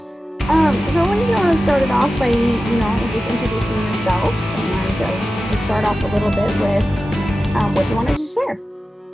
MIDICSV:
0, 0, Header, 1, 5, 480
1, 0, Start_track
1, 0, Tempo, 319829
1, 608, Time_signature, 4, 2, 24, 8
1, 12257, End_track
2, 0, Start_track
2, 0, Title_t, "Lead electric guitar"
2, 0, Program_c, 0, 29
2, 8302, Note_on_c, 0, 78, 80
2, 8308, Note_on_c, 0, 66, 66
2, 8522, Note_off_c, 0, 66, 0
2, 8528, Note_on_c, 0, 67, 68
2, 8534, Note_off_c, 0, 78, 0
2, 8535, Note_on_c, 0, 79, 67
2, 8979, Note_off_c, 0, 67, 0
2, 9012, Note_off_c, 0, 79, 0
2, 9033, Note_on_c, 0, 67, 69
2, 9041, Note_on_c, 0, 79, 87
2, 9248, Note_off_c, 0, 67, 0
2, 9260, Note_off_c, 0, 79, 0
2, 9266, Note_on_c, 0, 76, 85
2, 9274, Note_on_c, 0, 64, 58
2, 9707, Note_off_c, 0, 64, 0
2, 9707, Note_off_c, 0, 76, 0
2, 9735, Note_on_c, 0, 62, 59
2, 9744, Note_on_c, 0, 74, 61
2, 10182, Note_off_c, 0, 62, 0
2, 10211, Note_off_c, 0, 74, 0
2, 10219, Note_on_c, 0, 62, 64
2, 10229, Note_on_c, 0, 74, 82
2, 10439, Note_off_c, 0, 62, 0
2, 10447, Note_off_c, 0, 74, 0
2, 10457, Note_on_c, 0, 62, 63
2, 10465, Note_on_c, 0, 74, 80
2, 10677, Note_off_c, 0, 62, 0
2, 10703, Note_on_c, 0, 64, 58
2, 10715, Note_off_c, 0, 74, 0
2, 10715, Note_on_c, 0, 76, 77
2, 10920, Note_off_c, 0, 64, 0
2, 10947, Note_on_c, 0, 62, 73
2, 10950, Note_off_c, 0, 76, 0
2, 10959, Note_on_c, 0, 74, 84
2, 11837, Note_off_c, 0, 62, 0
2, 11843, Note_off_c, 0, 74, 0
2, 12146, Note_on_c, 0, 66, 74
2, 12164, Note_on_c, 0, 78, 94
2, 12257, Note_off_c, 0, 66, 0
2, 12257, Note_off_c, 0, 78, 0
2, 12257, End_track
3, 0, Start_track
3, 0, Title_t, "Overdriven electric guitar"
3, 0, Program_c, 1, 29
3, 601, Note_on_c, 1, 43, 77
3, 613, Note_on_c, 1, 50, 99
3, 614, Note_on_c, 1, 55, 94
3, 820, Note_off_c, 1, 50, 0
3, 824, Note_off_c, 1, 55, 0
3, 830, Note_on_c, 1, 55, 97
3, 838, Note_on_c, 1, 50, 81
3, 839, Note_off_c, 1, 43, 0
3, 845, Note_on_c, 1, 43, 74
3, 1074, Note_off_c, 1, 43, 0
3, 1074, Note_off_c, 1, 50, 0
3, 1080, Note_on_c, 1, 43, 81
3, 1091, Note_off_c, 1, 55, 0
3, 1092, Note_on_c, 1, 50, 81
3, 1097, Note_on_c, 1, 55, 92
3, 1315, Note_off_c, 1, 50, 0
3, 1317, Note_off_c, 1, 55, 0
3, 1323, Note_on_c, 1, 55, 88
3, 1332, Note_off_c, 1, 43, 0
3, 1333, Note_on_c, 1, 50, 73
3, 1338, Note_on_c, 1, 43, 68
3, 1544, Note_off_c, 1, 50, 0
3, 1545, Note_off_c, 1, 43, 0
3, 1555, Note_off_c, 1, 55, 0
3, 1562, Note_on_c, 1, 50, 77
3, 1563, Note_on_c, 1, 43, 78
3, 1573, Note_on_c, 1, 55, 86
3, 1781, Note_off_c, 1, 55, 0
3, 1782, Note_off_c, 1, 43, 0
3, 1782, Note_off_c, 1, 50, 0
3, 1799, Note_on_c, 1, 55, 91
3, 1800, Note_on_c, 1, 43, 62
3, 1800, Note_on_c, 1, 50, 76
3, 2014, Note_off_c, 1, 43, 0
3, 2021, Note_off_c, 1, 50, 0
3, 2025, Note_off_c, 1, 55, 0
3, 2032, Note_on_c, 1, 43, 75
3, 2039, Note_on_c, 1, 50, 81
3, 2043, Note_on_c, 1, 55, 95
3, 2259, Note_off_c, 1, 55, 0
3, 2265, Note_off_c, 1, 50, 0
3, 2268, Note_off_c, 1, 43, 0
3, 2277, Note_on_c, 1, 55, 77
3, 2283, Note_on_c, 1, 50, 76
3, 2286, Note_on_c, 1, 43, 63
3, 2495, Note_off_c, 1, 43, 0
3, 2497, Note_off_c, 1, 50, 0
3, 2509, Note_off_c, 1, 55, 0
3, 2513, Note_on_c, 1, 43, 93
3, 2515, Note_on_c, 1, 50, 99
3, 2528, Note_on_c, 1, 55, 103
3, 2740, Note_off_c, 1, 55, 0
3, 2749, Note_off_c, 1, 50, 0
3, 2756, Note_off_c, 1, 43, 0
3, 2758, Note_on_c, 1, 55, 84
3, 2767, Note_on_c, 1, 50, 78
3, 2774, Note_on_c, 1, 43, 76
3, 2990, Note_off_c, 1, 43, 0
3, 2996, Note_off_c, 1, 50, 0
3, 3006, Note_off_c, 1, 55, 0
3, 3008, Note_on_c, 1, 43, 79
3, 3014, Note_on_c, 1, 50, 81
3, 3024, Note_on_c, 1, 55, 87
3, 3237, Note_off_c, 1, 55, 0
3, 3248, Note_off_c, 1, 50, 0
3, 3251, Note_off_c, 1, 43, 0
3, 3255, Note_on_c, 1, 55, 83
3, 3266, Note_on_c, 1, 50, 81
3, 3269, Note_on_c, 1, 43, 71
3, 3477, Note_off_c, 1, 43, 0
3, 3479, Note_off_c, 1, 50, 0
3, 3485, Note_off_c, 1, 55, 0
3, 3495, Note_on_c, 1, 43, 72
3, 3497, Note_on_c, 1, 50, 77
3, 3503, Note_on_c, 1, 55, 77
3, 3717, Note_off_c, 1, 55, 0
3, 3720, Note_off_c, 1, 50, 0
3, 3724, Note_off_c, 1, 43, 0
3, 3735, Note_on_c, 1, 55, 92
3, 3738, Note_on_c, 1, 50, 72
3, 3742, Note_on_c, 1, 43, 65
3, 3953, Note_off_c, 1, 43, 0
3, 3958, Note_off_c, 1, 50, 0
3, 3963, Note_off_c, 1, 55, 0
3, 3971, Note_on_c, 1, 43, 70
3, 3976, Note_on_c, 1, 50, 82
3, 3981, Note_on_c, 1, 55, 75
3, 4198, Note_off_c, 1, 55, 0
3, 4206, Note_off_c, 1, 50, 0
3, 4213, Note_off_c, 1, 43, 0
3, 4217, Note_on_c, 1, 55, 83
3, 4224, Note_on_c, 1, 50, 85
3, 4231, Note_on_c, 1, 43, 75
3, 4443, Note_off_c, 1, 55, 0
3, 4446, Note_off_c, 1, 50, 0
3, 4450, Note_off_c, 1, 43, 0
3, 4456, Note_on_c, 1, 45, 91
3, 4458, Note_on_c, 1, 52, 91
3, 4469, Note_on_c, 1, 57, 91
3, 4699, Note_off_c, 1, 57, 0
3, 4701, Note_off_c, 1, 52, 0
3, 4705, Note_on_c, 1, 57, 92
3, 4707, Note_on_c, 1, 52, 84
3, 4713, Note_off_c, 1, 45, 0
3, 4719, Note_on_c, 1, 45, 75
3, 4929, Note_off_c, 1, 45, 0
3, 4935, Note_off_c, 1, 52, 0
3, 4935, Note_on_c, 1, 45, 86
3, 4941, Note_on_c, 1, 52, 88
3, 4942, Note_off_c, 1, 57, 0
3, 4948, Note_on_c, 1, 57, 94
3, 5167, Note_off_c, 1, 57, 0
3, 5169, Note_off_c, 1, 52, 0
3, 5173, Note_on_c, 1, 57, 93
3, 5175, Note_off_c, 1, 45, 0
3, 5175, Note_on_c, 1, 52, 86
3, 5181, Note_on_c, 1, 45, 69
3, 5394, Note_off_c, 1, 45, 0
3, 5399, Note_off_c, 1, 52, 0
3, 5409, Note_off_c, 1, 57, 0
3, 5412, Note_on_c, 1, 45, 81
3, 5417, Note_on_c, 1, 52, 92
3, 5427, Note_on_c, 1, 57, 97
3, 5635, Note_off_c, 1, 57, 0
3, 5637, Note_off_c, 1, 52, 0
3, 5649, Note_off_c, 1, 45, 0
3, 5653, Note_on_c, 1, 57, 92
3, 5655, Note_on_c, 1, 52, 90
3, 5667, Note_on_c, 1, 45, 67
3, 5876, Note_off_c, 1, 45, 0
3, 5878, Note_off_c, 1, 52, 0
3, 5888, Note_off_c, 1, 57, 0
3, 5894, Note_on_c, 1, 45, 70
3, 5897, Note_on_c, 1, 52, 77
3, 5906, Note_on_c, 1, 57, 82
3, 6132, Note_off_c, 1, 57, 0
3, 6136, Note_off_c, 1, 52, 0
3, 6143, Note_off_c, 1, 45, 0
3, 6150, Note_on_c, 1, 57, 90
3, 6154, Note_on_c, 1, 52, 86
3, 6161, Note_on_c, 1, 45, 72
3, 6376, Note_off_c, 1, 45, 0
3, 6378, Note_off_c, 1, 52, 0
3, 6386, Note_off_c, 1, 57, 0
3, 6394, Note_on_c, 1, 45, 93
3, 6396, Note_on_c, 1, 52, 89
3, 6404, Note_on_c, 1, 57, 105
3, 6607, Note_off_c, 1, 57, 0
3, 6618, Note_off_c, 1, 52, 0
3, 6625, Note_on_c, 1, 57, 93
3, 6626, Note_off_c, 1, 45, 0
3, 6636, Note_on_c, 1, 52, 80
3, 6644, Note_on_c, 1, 45, 83
3, 6848, Note_off_c, 1, 45, 0
3, 6850, Note_off_c, 1, 52, 0
3, 6855, Note_off_c, 1, 57, 0
3, 6866, Note_on_c, 1, 45, 86
3, 6868, Note_on_c, 1, 52, 89
3, 6873, Note_on_c, 1, 57, 87
3, 7077, Note_off_c, 1, 57, 0
3, 7086, Note_off_c, 1, 52, 0
3, 7092, Note_off_c, 1, 45, 0
3, 7095, Note_on_c, 1, 57, 87
3, 7104, Note_on_c, 1, 52, 78
3, 7110, Note_on_c, 1, 45, 72
3, 7322, Note_off_c, 1, 45, 0
3, 7325, Note_off_c, 1, 52, 0
3, 7330, Note_off_c, 1, 57, 0
3, 7340, Note_on_c, 1, 45, 80
3, 7343, Note_on_c, 1, 52, 84
3, 7348, Note_on_c, 1, 57, 84
3, 7549, Note_off_c, 1, 57, 0
3, 7555, Note_off_c, 1, 52, 0
3, 7559, Note_off_c, 1, 45, 0
3, 7567, Note_on_c, 1, 57, 80
3, 7573, Note_on_c, 1, 52, 72
3, 7577, Note_on_c, 1, 45, 72
3, 7786, Note_off_c, 1, 45, 0
3, 7788, Note_off_c, 1, 52, 0
3, 7797, Note_off_c, 1, 57, 0
3, 7804, Note_on_c, 1, 45, 76
3, 7806, Note_on_c, 1, 52, 86
3, 7815, Note_on_c, 1, 57, 84
3, 8025, Note_off_c, 1, 57, 0
3, 8035, Note_off_c, 1, 52, 0
3, 8043, Note_on_c, 1, 57, 86
3, 8046, Note_off_c, 1, 45, 0
3, 8053, Note_on_c, 1, 52, 69
3, 8064, Note_on_c, 1, 45, 65
3, 8276, Note_off_c, 1, 57, 0
3, 8280, Note_off_c, 1, 52, 0
3, 8286, Note_off_c, 1, 45, 0
3, 8291, Note_on_c, 1, 43, 85
3, 8297, Note_on_c, 1, 50, 96
3, 8306, Note_on_c, 1, 55, 103
3, 8513, Note_off_c, 1, 43, 0
3, 8523, Note_off_c, 1, 50, 0
3, 8527, Note_off_c, 1, 55, 0
3, 8531, Note_on_c, 1, 43, 72
3, 8543, Note_on_c, 1, 50, 84
3, 8744, Note_off_c, 1, 43, 0
3, 8755, Note_off_c, 1, 50, 0
3, 8762, Note_on_c, 1, 43, 65
3, 8772, Note_on_c, 1, 50, 80
3, 8985, Note_off_c, 1, 43, 0
3, 8990, Note_off_c, 1, 50, 0
3, 9004, Note_on_c, 1, 43, 69
3, 9016, Note_on_c, 1, 50, 75
3, 9225, Note_off_c, 1, 43, 0
3, 9231, Note_off_c, 1, 50, 0
3, 9252, Note_on_c, 1, 43, 71
3, 9259, Note_on_c, 1, 50, 67
3, 9469, Note_off_c, 1, 43, 0
3, 9473, Note_off_c, 1, 50, 0
3, 9497, Note_on_c, 1, 43, 66
3, 9499, Note_on_c, 1, 50, 77
3, 9711, Note_off_c, 1, 43, 0
3, 9712, Note_off_c, 1, 50, 0
3, 9732, Note_on_c, 1, 43, 88
3, 9737, Note_on_c, 1, 50, 94
3, 9741, Note_on_c, 1, 55, 95
3, 9958, Note_off_c, 1, 43, 0
3, 9961, Note_off_c, 1, 50, 0
3, 9963, Note_off_c, 1, 55, 0
3, 9976, Note_on_c, 1, 43, 67
3, 9980, Note_on_c, 1, 50, 74
3, 10190, Note_off_c, 1, 43, 0
3, 10192, Note_off_c, 1, 50, 0
3, 10211, Note_on_c, 1, 43, 81
3, 10220, Note_on_c, 1, 50, 86
3, 10427, Note_off_c, 1, 43, 0
3, 10432, Note_off_c, 1, 50, 0
3, 10454, Note_on_c, 1, 43, 78
3, 10455, Note_on_c, 1, 50, 89
3, 10662, Note_off_c, 1, 43, 0
3, 10669, Note_off_c, 1, 50, 0
3, 10680, Note_on_c, 1, 43, 73
3, 10688, Note_on_c, 1, 50, 84
3, 10902, Note_off_c, 1, 43, 0
3, 10905, Note_off_c, 1, 50, 0
3, 10932, Note_on_c, 1, 43, 71
3, 10940, Note_on_c, 1, 50, 83
3, 11147, Note_off_c, 1, 43, 0
3, 11151, Note_off_c, 1, 50, 0
3, 11168, Note_on_c, 1, 43, 64
3, 11174, Note_on_c, 1, 50, 72
3, 11384, Note_off_c, 1, 43, 0
3, 11388, Note_off_c, 1, 50, 0
3, 11410, Note_on_c, 1, 43, 65
3, 11418, Note_on_c, 1, 50, 71
3, 11625, Note_off_c, 1, 43, 0
3, 11629, Note_off_c, 1, 50, 0
3, 11648, Note_on_c, 1, 43, 82
3, 11656, Note_on_c, 1, 50, 86
3, 11660, Note_on_c, 1, 55, 92
3, 11873, Note_off_c, 1, 43, 0
3, 11877, Note_off_c, 1, 50, 0
3, 11879, Note_off_c, 1, 55, 0
3, 11895, Note_on_c, 1, 43, 74
3, 11898, Note_on_c, 1, 50, 78
3, 12107, Note_off_c, 1, 43, 0
3, 12109, Note_off_c, 1, 50, 0
3, 12121, Note_on_c, 1, 45, 89
3, 12130, Note_on_c, 1, 57, 94
3, 12132, Note_on_c, 1, 52, 97
3, 12257, Note_off_c, 1, 45, 0
3, 12257, Note_off_c, 1, 52, 0
3, 12257, Note_off_c, 1, 57, 0
3, 12257, End_track
4, 0, Start_track
4, 0, Title_t, "Picked electric bass"
4, 0, Program_c, 2, 34
4, 611, Note_on_c, 2, 31, 86
4, 816, Note_off_c, 2, 31, 0
4, 848, Note_on_c, 2, 31, 76
4, 1054, Note_off_c, 2, 31, 0
4, 1094, Note_on_c, 2, 31, 79
4, 1298, Note_off_c, 2, 31, 0
4, 1328, Note_on_c, 2, 31, 78
4, 1535, Note_off_c, 2, 31, 0
4, 1572, Note_on_c, 2, 31, 74
4, 1984, Note_off_c, 2, 31, 0
4, 2046, Note_on_c, 2, 43, 79
4, 2255, Note_off_c, 2, 43, 0
4, 2296, Note_on_c, 2, 31, 80
4, 2501, Note_off_c, 2, 31, 0
4, 2538, Note_on_c, 2, 31, 86
4, 2742, Note_off_c, 2, 31, 0
4, 2782, Note_on_c, 2, 31, 82
4, 2985, Note_off_c, 2, 31, 0
4, 3020, Note_on_c, 2, 31, 83
4, 3224, Note_off_c, 2, 31, 0
4, 3264, Note_on_c, 2, 31, 82
4, 3466, Note_off_c, 2, 31, 0
4, 3502, Note_on_c, 2, 38, 83
4, 3706, Note_off_c, 2, 38, 0
4, 3733, Note_on_c, 2, 31, 80
4, 3940, Note_off_c, 2, 31, 0
4, 3968, Note_on_c, 2, 31, 78
4, 4178, Note_off_c, 2, 31, 0
4, 4219, Note_on_c, 2, 38, 76
4, 4424, Note_off_c, 2, 38, 0
4, 4463, Note_on_c, 2, 33, 82
4, 4666, Note_off_c, 2, 33, 0
4, 4698, Note_on_c, 2, 33, 86
4, 4904, Note_off_c, 2, 33, 0
4, 4945, Note_on_c, 2, 33, 84
4, 5148, Note_off_c, 2, 33, 0
4, 5179, Note_on_c, 2, 33, 82
4, 5385, Note_off_c, 2, 33, 0
4, 5423, Note_on_c, 2, 33, 76
4, 5833, Note_off_c, 2, 33, 0
4, 5905, Note_on_c, 2, 45, 85
4, 6108, Note_off_c, 2, 45, 0
4, 6147, Note_on_c, 2, 33, 80
4, 6349, Note_off_c, 2, 33, 0
4, 6385, Note_on_c, 2, 33, 87
4, 6588, Note_off_c, 2, 33, 0
4, 6614, Note_on_c, 2, 33, 91
4, 6822, Note_off_c, 2, 33, 0
4, 6862, Note_on_c, 2, 33, 85
4, 7066, Note_off_c, 2, 33, 0
4, 7108, Note_on_c, 2, 33, 83
4, 7310, Note_off_c, 2, 33, 0
4, 7343, Note_on_c, 2, 28, 76
4, 7546, Note_off_c, 2, 28, 0
4, 7574, Note_on_c, 2, 33, 83
4, 7782, Note_off_c, 2, 33, 0
4, 7807, Note_on_c, 2, 33, 85
4, 8017, Note_off_c, 2, 33, 0
4, 8062, Note_on_c, 2, 30, 82
4, 8266, Note_off_c, 2, 30, 0
4, 8297, Note_on_c, 2, 31, 92
4, 8468, Note_off_c, 2, 31, 0
4, 8535, Note_on_c, 2, 31, 82
4, 8706, Note_off_c, 2, 31, 0
4, 8782, Note_on_c, 2, 31, 87
4, 8951, Note_off_c, 2, 31, 0
4, 9015, Note_on_c, 2, 31, 84
4, 9186, Note_off_c, 2, 31, 0
4, 9256, Note_on_c, 2, 31, 87
4, 9597, Note_off_c, 2, 31, 0
4, 9730, Note_on_c, 2, 31, 91
4, 10073, Note_off_c, 2, 31, 0
4, 10213, Note_on_c, 2, 31, 88
4, 10383, Note_off_c, 2, 31, 0
4, 10451, Note_on_c, 2, 31, 86
4, 10622, Note_off_c, 2, 31, 0
4, 10688, Note_on_c, 2, 31, 87
4, 10860, Note_off_c, 2, 31, 0
4, 10932, Note_on_c, 2, 31, 82
4, 11102, Note_off_c, 2, 31, 0
4, 11168, Note_on_c, 2, 31, 81
4, 11510, Note_off_c, 2, 31, 0
4, 11639, Note_on_c, 2, 35, 83
4, 11984, Note_off_c, 2, 35, 0
4, 12132, Note_on_c, 2, 33, 95
4, 12257, Note_off_c, 2, 33, 0
4, 12257, End_track
5, 0, Start_track
5, 0, Title_t, "Drums"
5, 610, Note_on_c, 9, 36, 107
5, 610, Note_on_c, 9, 46, 49
5, 760, Note_off_c, 9, 36, 0
5, 760, Note_off_c, 9, 46, 0
5, 1094, Note_on_c, 9, 38, 93
5, 1094, Note_on_c, 9, 46, 53
5, 1244, Note_off_c, 9, 38, 0
5, 1244, Note_off_c, 9, 46, 0
5, 1332, Note_on_c, 9, 36, 69
5, 1482, Note_off_c, 9, 36, 0
5, 1572, Note_on_c, 9, 36, 94
5, 1572, Note_on_c, 9, 46, 57
5, 1722, Note_off_c, 9, 36, 0
5, 1722, Note_off_c, 9, 46, 0
5, 2056, Note_on_c, 9, 38, 106
5, 2056, Note_on_c, 9, 46, 50
5, 2206, Note_off_c, 9, 38, 0
5, 2206, Note_off_c, 9, 46, 0
5, 2296, Note_on_c, 9, 36, 84
5, 2446, Note_off_c, 9, 36, 0
5, 2536, Note_on_c, 9, 36, 88
5, 2538, Note_on_c, 9, 46, 52
5, 2686, Note_off_c, 9, 36, 0
5, 2688, Note_off_c, 9, 46, 0
5, 3023, Note_on_c, 9, 38, 102
5, 3023, Note_on_c, 9, 46, 51
5, 3173, Note_off_c, 9, 38, 0
5, 3173, Note_off_c, 9, 46, 0
5, 3261, Note_on_c, 9, 36, 83
5, 3411, Note_off_c, 9, 36, 0
5, 3503, Note_on_c, 9, 36, 92
5, 3511, Note_on_c, 9, 46, 52
5, 3653, Note_off_c, 9, 36, 0
5, 3661, Note_off_c, 9, 46, 0
5, 3987, Note_on_c, 9, 38, 104
5, 3987, Note_on_c, 9, 46, 50
5, 4137, Note_off_c, 9, 38, 0
5, 4137, Note_off_c, 9, 46, 0
5, 4222, Note_on_c, 9, 36, 85
5, 4372, Note_off_c, 9, 36, 0
5, 4465, Note_on_c, 9, 36, 84
5, 4469, Note_on_c, 9, 46, 48
5, 4615, Note_off_c, 9, 36, 0
5, 4619, Note_off_c, 9, 46, 0
5, 4947, Note_on_c, 9, 38, 110
5, 4947, Note_on_c, 9, 46, 50
5, 5097, Note_off_c, 9, 38, 0
5, 5097, Note_off_c, 9, 46, 0
5, 5185, Note_on_c, 9, 36, 81
5, 5335, Note_off_c, 9, 36, 0
5, 5426, Note_on_c, 9, 36, 100
5, 5427, Note_on_c, 9, 46, 57
5, 5576, Note_off_c, 9, 36, 0
5, 5577, Note_off_c, 9, 46, 0
5, 5904, Note_on_c, 9, 38, 109
5, 5904, Note_on_c, 9, 46, 55
5, 6054, Note_off_c, 9, 38, 0
5, 6054, Note_off_c, 9, 46, 0
5, 6148, Note_on_c, 9, 36, 85
5, 6298, Note_off_c, 9, 36, 0
5, 6387, Note_on_c, 9, 46, 52
5, 6388, Note_on_c, 9, 36, 90
5, 6537, Note_off_c, 9, 46, 0
5, 6538, Note_off_c, 9, 36, 0
5, 6863, Note_on_c, 9, 38, 110
5, 6863, Note_on_c, 9, 46, 50
5, 7013, Note_off_c, 9, 38, 0
5, 7013, Note_off_c, 9, 46, 0
5, 7106, Note_on_c, 9, 36, 76
5, 7256, Note_off_c, 9, 36, 0
5, 7345, Note_on_c, 9, 38, 62
5, 7346, Note_on_c, 9, 36, 94
5, 7495, Note_off_c, 9, 38, 0
5, 7496, Note_off_c, 9, 36, 0
5, 7825, Note_on_c, 9, 38, 76
5, 7975, Note_off_c, 9, 38, 0
5, 8058, Note_on_c, 9, 38, 84
5, 8208, Note_off_c, 9, 38, 0
5, 8292, Note_on_c, 9, 49, 113
5, 8300, Note_on_c, 9, 36, 94
5, 8442, Note_off_c, 9, 49, 0
5, 8450, Note_off_c, 9, 36, 0
5, 8772, Note_on_c, 9, 38, 105
5, 8772, Note_on_c, 9, 46, 56
5, 8922, Note_off_c, 9, 38, 0
5, 8922, Note_off_c, 9, 46, 0
5, 9017, Note_on_c, 9, 36, 80
5, 9167, Note_off_c, 9, 36, 0
5, 9255, Note_on_c, 9, 46, 62
5, 9257, Note_on_c, 9, 36, 95
5, 9405, Note_off_c, 9, 46, 0
5, 9407, Note_off_c, 9, 36, 0
5, 9498, Note_on_c, 9, 36, 85
5, 9648, Note_off_c, 9, 36, 0
5, 9730, Note_on_c, 9, 38, 111
5, 9730, Note_on_c, 9, 46, 55
5, 9880, Note_off_c, 9, 38, 0
5, 9880, Note_off_c, 9, 46, 0
5, 10205, Note_on_c, 9, 46, 58
5, 10214, Note_on_c, 9, 36, 115
5, 10355, Note_off_c, 9, 46, 0
5, 10364, Note_off_c, 9, 36, 0
5, 10691, Note_on_c, 9, 38, 105
5, 10691, Note_on_c, 9, 46, 54
5, 10841, Note_off_c, 9, 38, 0
5, 10841, Note_off_c, 9, 46, 0
5, 10935, Note_on_c, 9, 36, 79
5, 11085, Note_off_c, 9, 36, 0
5, 11168, Note_on_c, 9, 46, 61
5, 11174, Note_on_c, 9, 36, 106
5, 11318, Note_off_c, 9, 46, 0
5, 11324, Note_off_c, 9, 36, 0
5, 11413, Note_on_c, 9, 36, 78
5, 11564, Note_off_c, 9, 36, 0
5, 11647, Note_on_c, 9, 38, 103
5, 11647, Note_on_c, 9, 46, 57
5, 11797, Note_off_c, 9, 38, 0
5, 11797, Note_off_c, 9, 46, 0
5, 12134, Note_on_c, 9, 46, 53
5, 12136, Note_on_c, 9, 36, 101
5, 12257, Note_off_c, 9, 36, 0
5, 12257, Note_off_c, 9, 46, 0
5, 12257, End_track
0, 0, End_of_file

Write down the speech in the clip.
um, so I just want to start it off by, you know, just introducing yourself and uh, let's just start off a little bit with um, what you wanted to share.